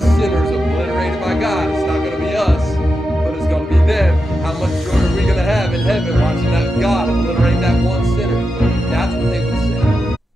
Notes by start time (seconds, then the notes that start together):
0.00 D#2 G3 A#3 D#4 G4 A#4 D#5 G5, taiko
0.31 D#2 B2 D#3 A#3 D#4
0.62 D#2 A#3 G#4 G#5
0.84 A#4 A#5
0.94 D#2 A#3 D#4
1.05 G#4 G#5
1.23 D#2 G3 A#3 D#4 G4 G5, taiko
1.55 D#2 A#3 D#4
1.84 D#2 B2 D#3 A#3
2.16 D#2 D#3 A#3 D#4
2.45 D#2 G3 A#3 D#4 D#5, taiko, cymbal swell
2.77 D#2 D#3 A#3 D#4
3.08 D#2 A#3 D#5
3.39 D#2 A#3 D#4
3.70 D#2 G3 A#3 F5, taiko
3.91 G5
4.00 D#2 A#3 D#4, taiko mid
4.12 F5
4.31 D#2 D#3 A#3 D#5, taiko mid
4.61 D#2 D#3 A#3 D#4, taiko low
4.92 A#1 A#2 F3 A#3 C#4 F4 A#4 C#5 F6, taiko, impact
5.23 A#1 A#2 A#3 C#4 A#4, taiko low-mid
5.53 A#1 A#2 A#3 F4 F#6, taiko low-mid
5.74 G#6
5.83 A#1 A#2 C#4 A#4
5.94 F#6
6.13 A#1 A#2 F3 C#4 F5 F6, taiko
6.44 A#1 A#2 C#4 A#4 C#5
6.75 A#1 A#2 A#3 F4 D#5, taiko low-mid
7.06 A#1 A#2 A#3 C#4 A#4 F5 D#6
7.36 A#1 A#2 F3 C#4 F6, taiko
7.68 A#1 A#2 A#3 C#4 A#4, taiko low-mid
7.97 A#1 A#2 A#3 F4 F5 C#6, taiko low-mid
8.18 C#6
8.29 A#1 A#2 C#4 A#4
8.40 D#6
8.59 A#1 A#2 F3 C#4 C#5 F6, taiko
8.90 A#1 A#2 C#4 A#4 D#5
9.19 A#1 A#2 A#3 F4 C#5 F6, taiko low-mid
9.51 A#1 A#2 A#3 C#4 A#4
9.82 G#1 G#2 D#3 G#3 B3 D#4 G#4 B4 D#5 D#6, taiko
10.13 G#1 G#2 G#3 D#4 B4, taiko low-mid